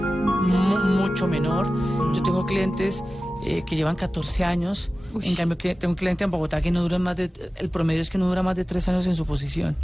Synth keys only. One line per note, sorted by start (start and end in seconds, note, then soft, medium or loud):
0.00 0.27 C4 medium
0.00 0.27 C5 medium
0.00 0.27 G#5 medium
0.27 1.74 A#3 medium
0.51 1.25 A#4 medium
1.26 1.98 A#4 medium
1.50 2.23 G#5 medium
1.75 2.48 A#3 medium
1.99 2.72 A#4 medium
2.24 2.97 G#5 medium
2.49 3.22 A#3 medium
2.73 3.46 A#4 medium
2.98 3.70 G#5 medium
3.23 3.95 A#3 medium
3.47 4.21 A#4 medium
3.71 4.21 G#5 medium
3.96 4.21 A#3 medium
4.21 5.67 C4 medium
4.45 5.18 C5 medium
5.19 5.92 C5 medium
5.43 6.17 G#5 medium
5.68 6.41 C4 medium
5.93 6.65 C5 medium
6.18 6.90 G#5 medium
6.42 7.15 C4 medium
6.66 7.39 C5 medium
6.91 7.64 G#5 medium
7.16 7.88 C4 medium
7.40 8.14 C5 medium
7.65 8.14 G#5 medium
7.90 8.14 C4 medium